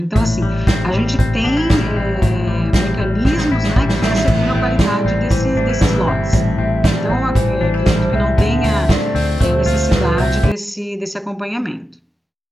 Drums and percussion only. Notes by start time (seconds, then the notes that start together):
0.16 kick, closed hi-hat
0.67 kick, snare, closed hi-hat
1.19 kick, closed hi-hat
1.70 kick, snare, closed hi-hat
2.22 kick, closed hi-hat
2.73 kick, snare, closed hi-hat
3.25 kick, snare
3.38 snare
3.64 snare
3.76 kick
3.89 snare
4.02 snare
4.15 snare
4.28 kick, crash
4.79 kick, snare, closed hi-hat
5.31 kick, closed hi-hat
5.81 kick, snare, closed hi-hat
6.33 kick, closed hi-hat
6.84 kick, snare, closed hi-hat
7.35 kick, closed hi-hat
7.86 kick, snare, closed hi-hat
8.38 kick, closed hi-hat
8.64 open hi-hat
8.89 kick, snare, closed hi-hat
9.15 open hi-hat
9.41 kick, closed hi-hat
9.67 open hi-hat
9.91 kick, snare, closed hi-hat
10.18 open hi-hat
10.43 kick, closed hi-hat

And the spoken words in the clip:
Então, assim, a gente tem é, mecanismos né, que asseguram a qualidade desse, desses lotes. Então, é, acredito que não tenha é, necessidade desse, desse acompanhamento.